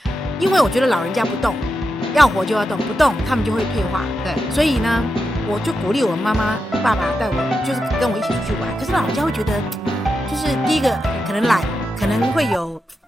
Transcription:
<<
  \new Staff \with { instrumentName = "Upright piano" } { \time 4/4 \key g \major \tempo 4 = 153 r1 | r1 | r1 | r1 |
r4 e''8. d''16~ \tuplet 3/2 { d''4 e''8 } fis''8. e''16 | d''8. e''16 e''2 r4 | r4. g''4. fis''8 g''8 | e''2. g''8. a''16 | }
  \new Staff \with { instrumentName = "Clean electric guitar" } { \time 4/4 \key g \major r1 | r1 | r1 | r1 |
g,8 fis8 b8 c8 c'8 c8 c'8 d'8 | e8 d'8 e'8 a,8 e'8 a8 e'8 b'8 | g,8 fis8 b8 c8 c'8 c8 c'8 d'8 | e8 d'8 e'8 a,8 e'8 a8 e'8 b'8 | }
  \new Staff \with { instrumentName = "Overdriven electric guitar" } { \time 4/4 \key g \major <g, d g b d'>8 <g b d'>8 <d g b d'>8 <c g c' d'>8 <c g c' d'>8 <g c' d'>8 <c g c' d'>8 <g c' d'>8 | <e g b e'>8 <g b e'>8 <e g b e'>8 <a, e a c' e'>8 <a, e a c' e'>8 <a c' e'>8 <e a c' e'>8 <a c' e'>8 | <g, d g b d'>8 <g b d'>8 <d g b d'>8 <c g c' d'>8 <c g c' d'>8 <g c' d'>8 <c g c' d'>8 <g c' d'>8 | <e g b e'>8 <g b e'>8 <e g b e'>8 <a, e a c' e'>8 <a, e a c' e'>8 <a c' e'>8 <e a c' e'>8 <a c' e'>8 |
<d g b d'>8 r4 <c g c' d'>8 r8 <c g c' d'>8 r4 | <e g b e'>8 r4 <e a c' e'>8 r8 <e a c' e'>8 r4 | <d g b d'>8 r4 <c g c' d'>8 r8 <c g c' d'>8 r4 | <e g b e'>8 r4 <e a c' e'>8 r8 <e a c' e'>8 r4 | }
  \new Staff \with { instrumentName = "Picked electric bass" } { \clef bass \time 4/4 \key g \major r1 | r1 | g,,4 g,,8 c,4 c,8 r16 d,8. | e,4 bes,,8 a,,4 a,,16 r4 r16 |
g,,8 r8 g,8 c,4 c8. c8. | e,8 r8 b,,8 a,,4 a,8. d,8. | g,,8 r8 g,8 c,4 c8. ees,8. | e,8 r8 e8 a,,4 a,8. a,8. | }
  \new DrumStaff \with { instrumentName = "Drums" } \drummode { \time 4/4 <hho bd>8 bd8 <hho sn>8 bd8 hho4 <hho sn>8 bd8 | <hho bd>8 bd8 <hho sn>8 bd8 hho4 <hho sn>8 bd8 | <hho bd>8 bd8 <hho sn>8 bd8 hho4 <hho sn>8 bd8 | <hho bd>8 bd8 <hho sn>16 sn16 bd8 hho4 r4 |
<cymc bd>4 <hho sn>8 bd16 sn16 hho8 bd8 <hho sn>4 | <hho bd>4 <hho sn>8 bd16 sn16 hho8 bd8 <hho sn>4 | <hho bd>4 <hho sn>8 bd8 hho8 bd8 <hho sn>4 | <hho bd>4 <hho sn>8 bd8 hho8 bd8 <hho sn>4 | }
>>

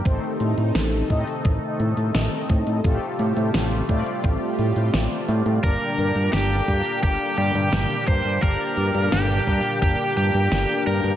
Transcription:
<<
  \new Staff \with { instrumentName = "Lead electric guitar" } { \time 4/4 \key g \minor \tempo 4 = 86 r1 | r1 | bes'4 g'4 g'8 g'4 c''8 | bes'4 g'4 g'8 g'4 bes'8 | }
  \new Staff \with { instrumentName = "Analog polysynth" } { \time 4/4 \key g \minor <a c' ees' a' c''>4. <a c' ees' a' ees''>2~ <a c' ees' a' ees''>8 | <a c' f' g' a'>4. <a c' f' g' d''>2~ <a c' f' g' d''>8 | <bes d' g' bes' d''>4. <bes d' g' bes' g''>2~ <bes d' g' bes' g''>8 | <bes d' g' bes' d''>4. <bes d' g' bes' g''>2~ <bes d' g' bes' g''>8 | }
  \new Staff \with { instrumentName = "Analog synth pad" } { \time 4/4 \key g \minor <c ees a ees' a'>1 | <c g a f' g'>1 | <bes, d g d' g'>1~ | <bes, d g d' g'>1 | }
  \new Staff \with { instrumentName = "Analog synth bass" } { \clef bass \time 4/4 \key g \minor a,,16 r16 a,16 a,16 a,,8 a,16 r16 a,,16 r16 a,16 a,16 a,,16 r16 a,16 a,16 | a,,16 r16 a,16 a,16 a,,8 a,16 r16 a,,16 r16 a,16 a,16 a,,16 r16 a,16 a,16 | g,,16 r16 g,16 g,16 g,,8 g,16 r16 g,,16 r16 g,16 g,16 g,,16 r16 g,16 g,16 | g,,16 r16 g,16 g,16 g,,8 g,16 r16 g,,16 r16 g,16 g,16 g,,16 r16 g,16 g,16 | }
  \new DrumStaff \with { instrumentName = "Drums" } \drummode { \time 4/4 <hh bd>8 hh16 hh16 <hh sn>8 <hh bd>16 hh16 <hh bd>8 hh16 hh16 <hh sn>8 <hh bd>16 hh16 | <hh bd>8 hh16 hh16 <hh sn>8 <hh bd>16 hh16 <hh bd>8 hh16 hh16 <hh sn>8 hh16 hh16 | <hh bd>8 hh16 hh16 <hh sn>8 <hh bd>16 hh16 <hh bd>8 hh16 hh16 <hh sn>8 <hh bd>16 hh16 | <hh bd>8 hh16 hh16 <hh sn>8 <hh bd>16 hh16 <hh bd>8 hh16 hh16 <hh sn>8 hh16 hh16 | }
>>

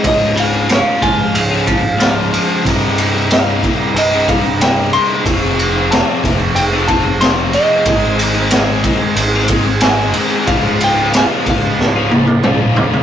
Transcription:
<<
  \new Staff \with { instrumentName = "Clean electric guitar" } { \time 4/4 \key des \lydian \tempo 4 = 92 ees''8 f''8 des''8 aes''4 r4. | r4 f''4 ees''8 f''8 g''8 c'''8~ | c'''8 r8 a''4 g''8 a''8 c'''8 ees''8~ | ees''8 r2 r8 aes''4 |
f''8 g''8 aes''8 f''4 r4. | }
  \new Staff \with { instrumentName = "Overdriven electric guitar" } { \clef bass \time 4/4 \key des \lydian r1 | <c, g, c g ees'>8 <g, c g ees'>8 <c, g, c g ees'>16 <c g ees'>8 <c g ees'>8 <c g ees'>16 <g, c g ees'>16 <c g ees'>16 <c, g, c g ees'>8 <g, c g ees'>16 <c g ees'>16 | <f, c f a c' f'>8 <f a c' f'>8 <f, c f a c' f'>16 <f a c' f'>8 <f a c' f'>8 <f a c' f'>16 <f a c' f'>16 <f a c' f'>16 <f, c f a c' f'>8 <f a c' f'>16 <f a c' f'>16 | <aes, ees aes c' ees' aes'>8 <aes c' ees' aes'>8 <aes, ees aes c' ees' aes'>16 <aes c' ees' aes'>8 <aes c' ees' aes'>8 <aes c' ees' aes'>16 <aes c' ees' aes'>16 <aes c' ees' aes'>16 <aes, ees aes c' ees' aes'>8 <aes c' ees' aes'>16 <aes c' ees' aes'>16 |
<des, aes, des f f'>8 <aes, des f f'>8 <des, aes, des f f'>16 <des f f'>8 <des f f'>8 <des f f'>16 <aes, des f f'>16 <des f f'>16 <des, aes, des f f'>8 <aes, des f f'>16 <des f f'>16 | }
  \new Staff \with { instrumentName = "Distorted electric guitar" } { \clef bass \time 4/4 \key des \lydian <des, aes, des f f'>8. <des f f'>16 <des, aes, des f f'>8 <aes, des f f'>8. <des f f'>16 <aes, des f f'>8 <des, aes, des f f'>8 <aes, des f f'>8 | <c, g, c g ees'>8. <c g ees'>16 <c, g, c g ees'>8 <g, c g ees'>8. <c g ees'>16 <g, c g ees'>8 <c, g, c g ees'>8 <g, c g ees'>8 | <f, c f a c' f'>8. <f a c' f'>16 <f, c f a c' f'>8 <f a c' f'>8. <f a c' f'>16 <f a c' f'>8 <f, c f a c' f'>8 <f a c' f'>8 | <aes, ees aes c' ees' aes'>8. <aes c' ees' aes'>16 <aes, ees aes c' ees' aes'>8 <aes c' ees' aes'>8. <aes c' ees' aes'>16 <aes c' ees' aes'>8 <aes, ees aes c' ees' aes'>8 <aes c' ees' aes'>8 |
<des, aes, des f f'>8. <des f f'>16 <des, aes, des f f'>8 <aes, des f f'>8. <des f f'>16 <aes, des f f'>8 <des, aes, des f f'>8 <aes, des f f'>8 | }
  \new Staff \with { instrumentName = "Clean electric guitar" } { \clef bass \time 4/4 \key des \lydian des,8 des8 f8 f'8 des8 f8 f'8 f8 | r1 | r1 | r1 |
r1 | }
  \new Staff \with { instrumentName = "Picked electric bass" } { \clef bass \time 4/4 \key des \lydian des,,4. des,,8 des,,2 | c,,2 c,,2 | f,,4. f,,8 f,,2 | aes,,2 aes,,2 |
des,,4. des,,8 des,,2 | }
  \new DrumStaff \with { instrumentName = "Drums" } \drummode { \time 4/4 <bd cymr>8 cymr8 <cymr sn>8 <bd cymr>8 cymr8 <bd cymr>8 <cymr sn>8 cymr8 | <bd cymr>8 cymr8 <cymr sn>8 <bd cymr>8 cymr8 <bd cymr>8 <cymr sn>8 cymr8 | <bd cymr>8 cymr8 <cymr sn>8 <bd cymr>8 cymr8 <bd cymr>8 <cymr sn>8 cymr8 | <bd cymr>8 cymr8 <cymr sn>8 <bd cymr>8 cymr8 <bd cymr>8 <cymr sn>8 cymr8 |
<bd cymr>8 cymr8 <cymr sn>8 <bd cymr>8 sn8 tommh16 tommh16 toml8 tomfh16 tomfh16 | }
>>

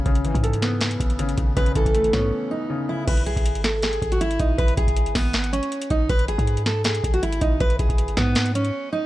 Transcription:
<<
  \new Staff \with { instrumentName = "Steel-string acoustic guitar" } { \time 4/4 \key gis \phrygian \tempo 4 = 159 r1 | b'8 a'4 cis'4 dis'4 e'8 | b'8 gis'4 a'8 gis'8. fis'16 e'8 dis'8 | b'8 gis'4 b4 cis'4 dis'8 |
b'8 gis'4 a'8 gis'8. fis'16 e'8 dis'8 | b'8 gis'4 b4 cis'4 dis'8 | }
  \new Staff \with { instrumentName = "Grand piano" } { \clef bass \time 4/4 \key gis \phrygian cis8 e8 a'8 b4. cis8 cis8 | cis8 e8 a8 b4. cis8 cis8 | r1 | r1 |
r1 | r1 | }
  \new Staff \with { instrumentName = "808-style bass" } { \clef bass \time 4/4 \key gis \phrygian gis,,8. gis,4.~ gis,16 gis,,4 gis,,8 | gis,,8 gis,,16 gis,,8. gis,8 r2 | gis,,8 b,,16 gis,,4.~ gis,,16 gis,,4 gis,,8 | gis,,8 gis,,4 gis,,4~ gis,,16 r8. gis,,8 |
gis,,8. gis,4.~ gis,16 gis,,4 gis,,8 | gis,,8 gis,,16 gis,,8. gis,4. r4 | }
  \new DrumStaff \with { instrumentName = "Drums" } \drummode { \time 4/4 <hh bd>16 hh16 hh16 <hh bd>16 hh16 hh16 <hh sn>8 <hh sn>16 hh16 <hh bd>16 hh16 hh16 hh16 <hh bd>8 | <hh bd>16 hh16 <hh bd>16 <hh bd>16 hh16 hh16 <hh bd sn>8 r4 r4 | <cymc hh bd>16 hh16 hh16 <hh bd>16 hh16 hh16 <hh sn>8 <hh sn>16 hh16 <hh bd>16 hh16 hh16 hh16 <hh bd>8 | <hh bd>16 hh16 <hh bd>16 <hh bd>16 hh16 hh16 <hho bd sn>8 <hh sn>16 hh16 hh16 hh16 hh16 hh16 <hh bd>8 |
<hh bd>16 hh16 hh16 <hh bd>16 hh16 hh16 <hh sn>8 <hh sn>16 hh16 <hh bd>16 hh16 hh16 hh16 <hh bd>8 | <hh bd>16 hh16 <hh bd>16 <hh bd>16 hh16 hh16 <hh bd sn>8 <hh sn>16 hh16 hh16 hh16 r4 | }
>>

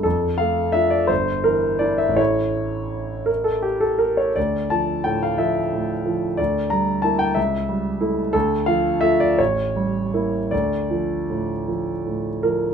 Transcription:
<<
  \new Staff \with { instrumentName = "Grand piano" } { \time 6/8 \key d \minor \tempo 4. = 56 a'8 f''8 e''16 d''16 c''8 bes'8 d''16 e''16 | cis''4. bes'16 a'16 g'16 a'16 bes'16 cis''16 | d''8 a''8 g''16 f''16 e''4. | d''8 bes''8 a''16 g''16 e''4. |
a'8 f''8 e''16 d''16 cis''4. | d''4. r4 bes'8 | }
  \new Staff \with { instrumentName = "Grand piano" } { \clef bass \time 6/8 \key d \minor f,8 a8 <d' f'>8 g,,8 e8 <d' e'>8 | <a,, e a e'>2. | d,8 f8 a,8 f8 a,8 f8 | d,8 g8 <bes e'>8 cis,8 g8 <a e'>8 |
d,8 f8 <a f'>8 a,,8 g8 <bes e'>8 | d,8 f8 a,8 f8 a,8 f8 | }
>>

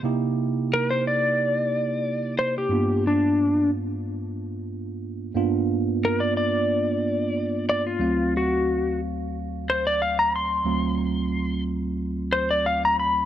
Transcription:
<<
  \new Staff \with { instrumentName = "Electric slide guitar" } { \time 4/4 \key d \dorian \tempo 4 = 90 r4 bes'16 c''16 d''2 c''16 g'16~ | g'8 d'4 r2 r8 | r4 ais'16 d''16 d''2 d''16 f'16~ | f'8 fis'4 r4 c''16 d''16 eis''16 bes''16 c'''8~ |
c'''4. r4 c''16 d''16 eis''16 bes''16 b''8 | }
  \new Staff \with { instrumentName = "Tine electric piano" } { \time 4/4 \key d \dorian <c bes dis' e' g'>1 | <g, ais b d' f'>1 | <g, ais b d' f'>1 | <d, fis a c' eis''>1 |
<d, fis a c' eis'>1 | }
>>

